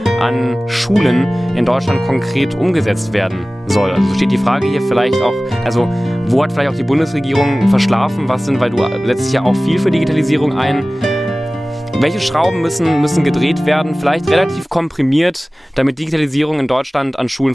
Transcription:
0.06 A#2 A#4
0.96 F3 A4
1.49 F4
1.87 A#2 A#4
2.40 D4
2.79 A2
3.30 A#2
3.70 C3 A4
3.96 G3
4.62 G4
5.13 C5
5.51 A#2 A#4
5.78 F3
6.05 D4
6.70 F4
6.97 D4
7.35 A#2 A4
7.61 G3
7.89 A#3
8.08 D4
8.28 D4
8.54 D4
8.77 G4
9.19 C3
9.45 G3
9.71 C4
9.91 D#4
10.10 D#4
10.37 G4
10.62 D3
10.82 C3
11.01 A#2 A#3 D4 G4 D5
11.28 A#3
11.54 D4
11.93 C5
12.21 G4
12.44 A#4
12.67 G4
12.85 D3 A4
13.11 F3
13.58 F4
14.27 D3 G4
14.49 C3

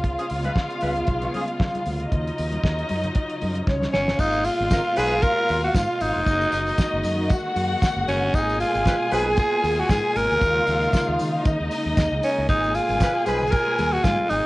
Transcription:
Already playing: C#2 C#3 G#3 B3 F4 F5
0.04 kick, closed hi-hat, low conga
0.19 F3 C#4 G#4, closed hi-hat, muted conga
0.30 C#2, open hi-hat
0.44 G#3 F4 B4, closed hi-hat, high conga
0.56 kick, snare, muted conga
0.70 closed hi-hat
0.81 C#2 G#3 F4 B4, open hi-hat, high conga
0.96 closed hi-hat, low conga
1.07 B1, kick, closed hi-hat, muted conga
1.22 G#3 F4 C#5, closed hi-hat
1.34 F3 C#4 G#4, open hi-hat, high conga
1.48 closed hi-hat
1.60 kick, snare, muted conga, high conga
1.75 closed hi-hat, muted conga, high conga
1.86 D2, open hi-hat
2.00 closed hi-hat
2.11 D#2 F#3 D#4 D#5, kick, closed hi-hat, muted conga, low conga
2.27 closed hi-hat
2.38 D#2, open hi-hat
2.52 closed hi-hat, high conga
2.63 D#2, kick, snare, muted conga
2.79 closed hi-hat
2.89 F#2, open hi-hat, high conga
3.04 closed hi-hat, low conga
3.15 kick, closed hi-hat, muted conga
3.30 closed hi-hat
3.41 F#2, open hi-hat, high conga
3.55 closed hi-hat
3.67 C#2 C#4 C#5, kick, snare, muted conga, high conga
3.82 snare, high conga
3.93 G1 C#4, snare
4.08 snare
4.19 G#1 B2 G#3 A#3 D#4 F4 F5, kick, crash, tambourine
4.33 tambourine
4.44 F4, open hi-hat, tambourine
4.60 G#1
4.70 F3 D#4 A#4, kick, snare, closed hi-hat, tambourine
4.96 B1 F3 D#4 G#4 B4, open hi-hat, tambourine
5.22 A#4, kick, closed hi-hat, tambourine
5.49 D#2, open hi-hat, tambourine
5.63 F#4
5.75 G#2 F4, kick, snare, closed hi-hat, tambourine
6.00 G#1 D#4, open hi-hat, tambourine
6.16 F1
6.26 F#1 D#3 D#4 F#4 D#5, kick, closed hi-hat, tambourine
6.41 tambourine
6.52 F#1, open hi-hat, tambourine
6.67 tambourine
6.78 kick, snare, closed hi-hat, tambourine
6.93 F#1
7.04 F#2, open hi-hat, tambourine
7.30 F#4 F#5, kick, closed hi-hat, tambourine
7.56 F#2, open hi-hat, tambourine
7.82 kick, snare, closed hi-hat, tambourine
7.96 F#1
8.08 F#1 C#4, open hi-hat, tambourine
8.22 G1
8.34 G#1 B2 D#4 F4 G#4 G#5, kick, closed hi-hat, tambourine
8.49 tambourine
8.60 F4, open hi-hat, tambourine
8.75 G#1, tambourine
8.85 F3 D#4 B4, kick, snare, closed hi-hat, tambourine
9.11 B1 F3 D#4 G#4 B4, open hi-hat, tambourine
9.37 G#4, kick, closed hi-hat, tambourine
9.64 D#2, open hi-hat, tambourine
9.79 F#4
9.90 G#2 G#4, kick, snare, closed hi-hat, tambourine
10.16 G#1 A#4, open hi-hat, tambourine
10.31 D2, tambourine
10.41 D#2 C#3 D#4 F4 F5, kick, closed hi-hat, tambourine
10.67 D#2, open hi-hat, tambourine
10.82 tambourine
10.93 kick, snare, closed hi-hat, tambourine
11.09 D#2
11.19 D#3, open hi-hat, tambourine
11.45 D#3 D#4 D#5, kick, closed hi-hat, tambourine
11.60 D#2
11.71 open hi-hat, tambourine
11.86 D#2
11.97 D#2, kick, snare, closed hi-hat, tambourine
12.12 C#2
12.23 C#4, open hi-hat, tambourine
12.38 C#2
12.49 G#1 B2 D#4 F4 G#4 G#5, kick, closed hi-hat, tambourine, muted conga, low conga
12.64 tambourine
12.75 F4, open hi-hat, tambourine
12.89 G#1, tambourine, high conga
13.00 F3 D#4 B4, kick, snare, closed hi-hat, tambourine
13.15 muted conga
13.25 B1 F3 D#4 G#4 B4, open hi-hat, tambourine, high conga
13.41 tambourine, low conga
13.51 A#4, kick, closed hi-hat, tambourine, muted conga
13.67 muted conga
13.78 D#2, open hi-hat, tambourine, high conga
13.92 F#4
14.04 G#2 F4, kick, snare, closed hi-hat, tambourine, high conga
14.20 high conga
14.30 G#1 D#4, open hi-hat, tambourine

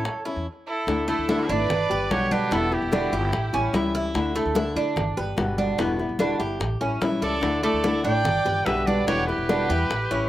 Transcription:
Already playing: A4 C#5
0.05 muted nylon-string guitar stroke, high bongo, high conga
0.25 B3 C#4 E4, high bongo, high conga
0.36 E2
0.68 E4 A4
0.87 D2 D3 A3 D4 E4, high bongo, high conga
1.08 A3 D4 E4 A4, high conga
1.18 D2
1.29 D3 A3 D4 E4, high bongo, high conga
1.49 G#1 A3 D4 E4 B4 D5, high conga
1.70 G1, muted nylon-string guitar stroke, high bongo, high conga, low conga
1.90 G1 G3 B3 G4 B4, high conga
2.11 B1 B2 D3 G3 B3 G4 C#5, high bongo, low bongo, high conga
2.31 D4 G4 B4, high conga
2.51 E1 B2 D3 G3 B3 E4 A4, high bongo, high conga
2.71 G3 B3 E4 G4, high bongo, high conga
2.82 E1
2.92 B2 D3 G3 B3 D4 E4, high bongo, high conga
3.12 G1 G3 B3 E4 G4, high conga
3.32 A1, muted nylon-string guitar stroke, high bongo, high conga
3.53 A1 G3 C#4 E4, high bongo, high conga
3.73 C#2 E3 G3 C#4 E4, high bongo, low bongo, high conga
3.95 E4, high bongo
4.14 D2 D3 A3 D4 E4, high bongo, high conga
4.35 A3 D4 E4, high conga
4.45 D2
4.55 D3 A3 D4 E4, high bongo, high conga
4.76 D3 A3 D4 E4, high conga
4.96 G1, muted nylon-string guitar stroke, high bongo, high conga, low conga
5.17 G1 G3 B3 G4 B4, high conga
5.37 G1 B2 D3 G3 B3 G4, high bongo, low bongo, high conga
5.58 D4, high conga
5.78 E1 B2 D3 G3 B3 E4, high bongo
5.99 G3 B3 E4, high bongo, high conga
6.09 E1
6.19 B2 D3 G3 B3 D4 E4, high bongo, high conga
6.39 G1 G3 B3 E4 G4, high conga
6.60 A1, muted nylon-string guitar stroke, high bongo, high conga
6.81 A1 G3 C#4 E4, high bongo, high conga
7.01 B1 E3 G3 C#4 E4, high bongo, low bongo, high conga
7.22 C#2 E4 A4 D5, high bongo
7.41 D2 D3 A3 D4 E4, high bongo, high conga
7.63 A3 D4 E4 A4 D5, high conga
7.73 D2
7.83 D3 A3 D4 E4, high bongo, high conga
8.04 A1 A3 D4 E4 D5 G5, high conga
8.25 G1, muted nylon-string guitar stroke, high bongo, high conga, low conga
8.45 G1 G3 B3 G4 B4, high conga, low conga
8.66 B1 B2 D3 G3 B3 G4 B4 E5, high bongo, low bongo, high conga
8.87 D4 B4 D5, high conga
9.07 E1 B2 D3 G3 B3 E4 G4 C#5, high bongo, high conga
9.27 G3 B3 E4 G4 B4, high bongo, high conga
9.38 E1
9.49 B2 D3 G3 B3 D4 E4, high bongo, high conga
9.70 E2 G3 B3 E4 G4, high conga
9.90 A1, muted nylon-string guitar stroke, high bongo, high conga
10.11 A1 G3 C#4 E4, high bongo, high conga

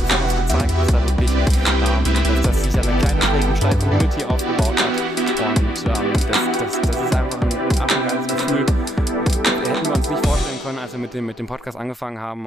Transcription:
Already playing: E3 D4 F#4 G4
0.10 E1 B3 E4 F#4 G4 F#5, clap, closed hi-hat
0.30 closed hi-hat
0.49 E2 B3 E4 F#4 G4 E5, closed hi-hat
0.60 kick, closed hi-hat
0.69 E2 B3 E4 F#4 G4 E5, closed hi-hat
0.88 C2 C3 B3 C4 E4 G4 B4 D5, kick, closed hi-hat
1.08 closed hi-hat
1.18 C2 C4 E4 G4 B4 D5, kick
1.28 closed hi-hat
1.47 C2 C4 E4 G4 B4 G5, kick, closed hi-hat
1.50 closed hi-hat
1.53 closed hi-hat
1.66 C2 C4 E4 G4 B4 G5, clap, closed hi-hat
1.86 closed hi-hat
2.05 C2 C4 E4 G4 B4 E5, closed hi-hat
2.16 clap, closed hi-hat
2.25 C2 C4 E4 G4 B4 E5, closed hi-hat
2.44 G1 G3 B3 E4 G4 A4 B4 D5, kick, closed hi-hat
2.64 closed hi-hat
2.74 G1 B3 E4 G4 A4 D5, kick
2.83 closed hi-hat
3.03 G1 B3 E4 G4 A4 G5, kick, closed hi-hat
3.06 closed hi-hat
3.09 closed hi-hat
3.22 G1 B3 E4 G4 A4 G5, clap, closed hi-hat
3.42 closed hi-hat
3.61 G2 B3 E4 G4 A4 B4, closed hi-hat
3.72 kick, closed hi-hat
3.81 closed hi-hat
3.91 G2 B3 E4 G4 A4 D5
4.00 E3 B3 D4 E4 F#4 G4 D5, kick, closed hi-hat
4.20 closed hi-hat
4.30 B3 E4 F#4 G4 D5, kick
4.39 closed hi-hat
4.59 B3 E4 F#4 G4 F#5, kick, closed hi-hat
4.62 closed hi-hat
4.65 closed hi-hat
4.78 B3 E4 F#4 G4 F#5, clap, closed hi-hat
4.98 closed hi-hat
5.17 B3 E4 F#4 G4 E5, closed hi-hat
5.28 clap, closed hi-hat
5.37 B3 E4 F#4 G4 E5, closed hi-hat
5.56 B3 E4 F#4 G4 D5, kick, closed hi-hat
5.76 closed hi-hat
5.86 B3 E4 F#4 G4 D5, kick
5.95 closed hi-hat
6.15 B3 E4 F#4 G4 F#5, kick, closed hi-hat
6.18 closed hi-hat
6.21 closed hi-hat
6.34 B3 E4 F#4 G4 F#5, clap, closed hi-hat
6.54 closed hi-hat
6.73 B3 E4 F#4 G4 E5, closed hi-hat
6.83 kick, closed hi-hat
6.92 B3 E4 F#4 G4 E5, closed hi-hat
7.12 C3 B3 C4 E4 G4 B4 D5, kick, closed hi-hat
7.31 closed hi-hat
7.42 C4 E4 G4 B4 D5, kick
7.51 closed hi-hat
7.70 C4 E4 G4 B4 G5, kick, closed hi-hat
7.74 closed hi-hat
7.77 closed hi-hat
7.90 C4 E4 G4 B4 G5, clap, closed hi-hat
8.09 closed hi-hat
8.29 C4 E4 G4 B4 E5, closed hi-hat
8.39 clap, closed hi-hat
8.48 C4 E4 G4 B4 E5, closed hi-hat
8.68 G3 B3 E4 G4 A4 B4 D5, kick, closed hi-hat
8.87 closed hi-hat
8.98 B3 E4 G4 A4 D5, kick
9.07 closed hi-hat
9.26 B3 E4 G4 A4 G5, kick, closed hi-hat
9.30 closed hi-hat
9.33 closed hi-hat
9.46 B3 E4 G4 A4 G5, clap, closed hi-hat
9.65 closed hi-hat
9.76 clap
9.85 B3 E4 G4 A4 E5, closed hi-hat
9.95 kick, closed hi-hat
10.04 B3 E4 G4 A4 E5, closed hi-hat
10.24 E1 B3 E4 F#4 G4 D5, kick, crash

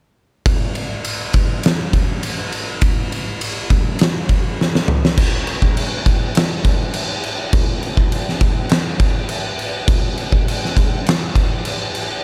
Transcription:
0.46 kick, ride
0.75 ride
1.05 ride
1.33 kick, ride
1.63 snare, ride
1.93 kick, ride
2.23 ride
2.52 ride
2.82 kick, ride
3.12 ride
3.41 ride
3.70 kick, ride
3.99 snare, ride
4.29 kick, ride
4.61 snare
4.75 snare
4.88 mid tom
5.05 snare
5.17 kick, crash
5.47 crash
5.62 kick
5.77 crash
6.06 kick, crash
6.35 snare, crash
6.64 kick, crash
6.94 crash
7.23 crash
7.53 kick, crash
7.83 crash
7.97 kick
8.12 crash
8.29 snare
8.41 kick, crash
8.69 snare, crash
9.00 kick, crash
9.29 crash
9.59 crash
9.88 kick, crash
10.17 crash
10.32 kick
10.48 crash
10.65 snare
10.77 kick, crash
11.06 snare, crash
11.35 kick, crash
11.65 crash
11.95 crash

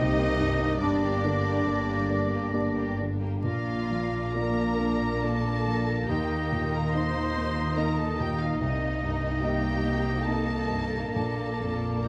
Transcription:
Already playing: C2 G2 C3 A#3 D#4 G4 D#5 A#6
0.00 C4 D#4 D#5
0.19 A#3 C4
0.40 G2 C4 D#4
0.61 A#3 C4
0.80 G1 G2 A#3 D4 G4 D5 A#6
1.04 A#3 G4
1.24 D3 D4
1.47 A#3 G4
1.66 G1 G2 A#3 D4 G4 D5
1.88 A#3 G4
2.10 A#3 D4
2.31 A#3 G4
2.52 G1 G2 A#3 D4 G4 D5
2.76 A#3 G4
2.99 D3 D4
3.20 A#3 G4
3.42 A#1 A#2 A#3 D4 F4 D5 F5 A#6
3.90 F3
4.35 A#3 F4 A#4 D5 A#5
4.80 A#3
5.22 A#3 F4 A4 D5 A5
5.66 F3
6.07 D#2 D#3 D#4 G4 D#5 G5
6.52 A#2
6.73 A#4 A#5
6.93 A#3 D#4 C5 D#5 C6
7.37 A#3
7.77 A#3 D#4 A#4 D#5 A#5
7.98 A4 A5
8.19 A#2 G4 G5
8.39 F4 F5
8.59 C2 C3 A#3 D#4 D#5 A#6
9.03 G2
9.41 A#3 D#4 G4 D#5 G5
9.85 A#3
10.23 A#3 A4 A5
10.27 D#4 D#5
10.70 G2
11.14 A#1 A#2 D4 F4 A4 D5 A5
11.60 F2
12.04 A#3 A#5

